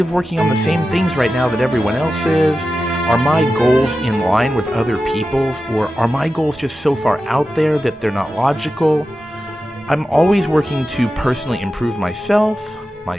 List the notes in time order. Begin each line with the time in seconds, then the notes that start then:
Already playing: E2 B3
0.37 A2 A4 A5
0.64 G2 G4 G5
0.91 F2 F4 F5
1.18 E2 E4 E5
1.46 D2 D4 D5
1.72 E2 E4 E5
1.99 F2 F4 F5
2.25 G2 G4 G5
2.52 F2 F4 F5
3.32 A2 A4 A5
3.57 D#2 C5 F#5 C6
3.84 B4 F#5 B5
4.12 D#2 A4 F#5 A5
4.39 G#4 F#5 G#5
4.66 D#2 F#4 F#5
4.94 A4 F#5 A5
5.22 E2 F4 F5 A5
5.50 A5
5.79 E2 E4 E5 C6
6.06 B5
6.35 E2 A5
6.64 G#5
6.90 A2 A4 E5 A5
7.06 A2 C5
7.18 A2 G4 A4 G5
7.33 A2 E5
7.47 A2 F4 C5 F5
7.60 A2 A4
7.72 A2 E4 E5
7.87 A2 C5
8.00 A2 D4 B4 D5
8.13 A2 E5
8.26 A2 E4 D5 E5
8.52 A2 F4 C5 F5
8.66 A2 A4
8.79 A2 F4 G4 G5
8.93 A2 C5
9.06 A2 F4 A4 F5
9.19 A2 F4
9.33 A2 C5
9.47 A2 A4
9.60 A2 D4
9.73 A2 B4
9.86 A2 F4
10.12 D#2 G#4 C5 G#5
10.25 D#2 A4
10.37 D#2 F#4 F#5
10.52 D#2 C5
10.64 E2 E4 A4 E5
10.79 E2 E4
10.92 E2 D4 C5 D5
11.06 E2 A4
11.20 E2 E4 G#4 E5
11.33 E2 D5
11.48 E2 G#4 B4 G#5
11.76 A2 G#4 C5 G#5
11.91 A2 A4
12.06 A2 E4
12.21 A2 C5
12.35 A2 A4 D5 A5
12.52 A2
12.65 A2 C5
12.81 A2
12.93 A2 B4
13.09 A2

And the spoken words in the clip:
of working on the same things right now that everyone else is. Are my goals in line with other people's, or are my goals just so far out there that they're not logical? I'm always working to personally improve myself, my